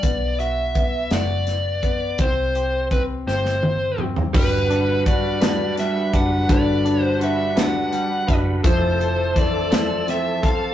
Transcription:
Already playing: D5
0.03 B1 B3, kick, closed hi-hat
0.39 F#4 E5, closed hi-hat
0.75 B3, kick, closed hi-hat
1.11 F#1 F#4 D5, snare, closed hi-hat
1.47 snare, closed hi-hat
1.83 B3, kick, closed hi-hat
2.18 C2 C4 C5, kick, closed hi-hat
2.55 G4, closed hi-hat
2.91 C4 B4, kick, closed hi-hat
3.27 G1 G4 C5, snare
3.45 snare
3.63 high tom
3.98 C4, mid tom
4.16 floor tom
4.33 G1 G3 D4 F#4 B4 F#5 B5, kick, crash
4.70 D4, closed hi-hat
5.05 G3 D4 F#4 B4 D5, kick, closed hi-hat
5.41 G3 D4 F#4 B4, snare, closed hi-hat
5.78 G3 E5, snare, closed hi-hat
6.12 F#1 D4 F#4 B4 F#5, kick, closed hi-hat
6.49 G1 D3 G3 D4 F#4 B4 D5, kick, closed hi-hat
6.85 D4, closed hi-hat
7.01 C5
7.20 G3 D4 F#4 B4 E5, closed hi-hat
7.56 G3 D4 F#4 B4 F#5, snare, closed hi-hat
7.92 G3, closed hi-hat
8.27 F#1 D4 F#4 B4, kick, closed hi-hat
8.63 F1 F3 A3 C4 E4 A4 C5 A5 E6, kick, closed hi-hat
8.99 A4, closed hi-hat
9.35 E3 A3 C4 E4 C5, kick, closed hi-hat
9.39 D5
9.71 F3 A3 C4 E4 A4 C5, snare, closed hi-hat
10.07 C4 E5, snare, closed hi-hat
10.42 G1 C4 A4 C5 F5, kick, closed hi-hat

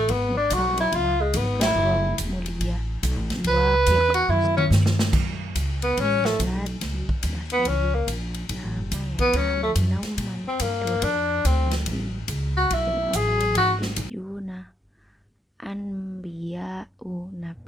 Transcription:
Already playing: A3
0.09 G#1 B3, kick, ride
0.37 D4
0.50 B1 F#4, kick, hi-hat pedal, ride
0.78 E4, ride
0.92 C#2 F4, kick, ride
1.21 G#3
1.34 G#1 B3, kick, hi-hat pedal, ride
1.61 E4, snare, ride
1.75 F#1
2.18 E1, kick, hi-hat pedal, ride
2.46 ride
2.61 A1, kick, ride
3.03 B1, kick, hi-hat pedal, ride
3.16 A1
3.30 F#1, snare, ride
3.44 C#2 B4, kick, ride
3.86 E2, kick, hi-hat pedal, ride
4.14 F#4, ride
4.29 F#2 E4, mid tom
4.44 mid tom
4.57 C#4, mid tom
4.70 G2, snare, hi-hat pedal
4.86 snare
4.99 snare
5.13 F#2, kick, crash
5.55 C#2, kick, hi-hat pedal, ride
5.82 B3, ride
5.97 A1 C#4, kick, ride
6.25 A3, snare
6.39 B1, kick, hi-hat pedal, ride
6.66 ride
6.81 C#2, kick, snare, ride
7.08 muted upright bass stroke, kick
7.23 D#2, kick, hi-hat pedal, ride
7.50 B3, ride
7.65 C#2 C#4, kick, ride
7.94 A#3
8.07 A#1, kick, hi-hat pedal, ride
8.34 ride
8.49 B1, kick, ride
8.63 A1
8.77 F#1
8.92 C#2, kick, hi-hat pedal, ride
9.19 B3, muted upright bass stroke, kick, ride
9.33 D2 C#4, kick, ride
9.63 A3
9.75 F#2, kick, hi-hat pedal, ride
10.02 muted upright bass stroke, snare, ride
10.17 A#2, kick, ride
10.44 C4, muted upright bass stroke
10.60 G2 A#3, kick, hi-hat pedal, ride
10.87 ride
11.02 F2 D4, kick, ride
11.45 D2 C4, kick, hi-hat pedal, ride
11.71 snare, ride
11.86 A1, kick, ride
12.28 C#2, kick, hi-hat pedal, ride
12.57 F#4
12.71 B1 E4, kick, ride
13.13 A1 G#4, kick, hi-hat pedal, ride
13.40 ride
13.55 G#1 F#4, kick, ride
13.82 snare
13.96 B1, kick, hi-hat pedal, ride

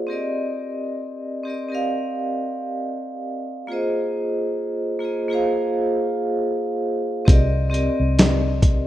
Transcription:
Already playing: A#3 F4 G#4 C5 D5
0.07 C4 G4 A#4
0.11 D5 D#5
1.43 C4 G4 A#4
1.48 D5 D#5
1.69 C4 G4 A#4
1.73 D5 F5
3.67 A#3 F4 G#4
3.72 C5 D#5
4.99 A#3 F4 G#4
5.04 C5 D#5
5.28 A#3 F4 G#4
5.33 C5 F5
7.25 C2 C4 G4 A#4, kick, closed hi-hat
7.29 D5 D#5
7.70 C4 G4 A#4
7.74 D5 D#5, closed hi-hat
8.00 C2
8.19 snare, closed hi-hat
8.62 kick, closed hi-hat

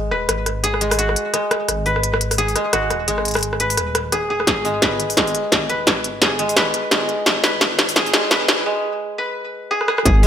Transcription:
Already playing: G#1 G#3 F#4 G#4
0.11 D#1 B4, cross-stick
0.29 G#1, cross-stick, closed hi-hat
0.46 cross-stick, closed hi-hat
0.64 G#4, closed hi-hat
0.74 cross-stick
0.81 G#3, closed hi-hat
0.91 cross-stick, open hi-hat
0.99 F#4, closed hi-hat
1.09 cross-stick
1.16 closed hi-hat
1.33 G#3, cross-stick, closed hi-hat
1.51 cross-stick, closed hi-hat
1.68 G#1, cross-stick, closed hi-hat
1.86 B4, open hi-hat
1.96 cross-stick
2.03 closed hi-hat
2.14 cross-stick
2.21 closed hi-hat
2.31 cross-stick, open hi-hat
2.38 G#4, closed hi-hat
2.48 open hi-hat
2.56 G#3, cross-stick, closed hi-hat
2.73 G#1 F#4, cross-stick, closed hi-hat
2.90 D#1, cross-stick, closed hi-hat
3.08 G#1 G#3, closed hi-hat
3.18 cross-stick
3.25 closed hi-hat
3.28 closed hi-hat
3.31 closed hi-hat
3.34 cross-stick, closed hi-hat
3.36 closed hi-hat
3.39 closed hi-hat
3.41 closed hi-hat
3.43 closed hi-hat
3.53 cross-stick
3.60 B4, closed hi-hat
3.70 open hi-hat
3.77 D#1, cross-stick, closed hi-hat
3.95 cross-stick, closed hi-hat
4.12 G#4, cross-stick, closed hi-hat
4.30 G#4
4.40 cross-stick
4.47 G#1 G#4, kick, snare, closed hi-hat
4.65 G#3, open hi-hat
4.82 B4, kick, snare, closed hi-hat
5.00 closed hi-hat
5.10 open hi-hat
5.17 G#3, kick, snare, closed hi-hat
5.27 open hi-hat
5.35 closed hi-hat
5.52 G#1, kick, snare, closed hi-hat
5.69 D#1 B4, closed hi-hat
5.87 G#1, kick, snare, closed hi-hat
6.04 closed hi-hat
6.22 G#4, kick, snare, closed hi-hat
6.39 G#3, closed hi-hat
6.49 open hi-hat
6.56 B4, kick, snare, closed hi-hat
6.74 closed hi-hat
6.91 G#3, kick, snare, closed hi-hat
7.09 closed hi-hat
7.26 G#1, kick, snare, closed hi-hat
7.44 B4, snare, open hi-hat
7.61 kick, snare, closed hi-hat
7.79 snare, closed hi-hat
7.89 open hi-hat
7.96 G#4, kick, snare, closed hi-hat
8.06 open hi-hat
8.14 G#3, snare, closed hi-hat
8.31 G#1 B4, kick, snare, closed hi-hat
8.48 D#1, snare, closed hi-hat
8.66 G#3
9.18 B4
9.71 G#4
9.81 cross-stick
9.88 G#4, cross-stick
9.98 cross-stick
10.05 G#1 G#3 G#4, kick, closed hi-hat

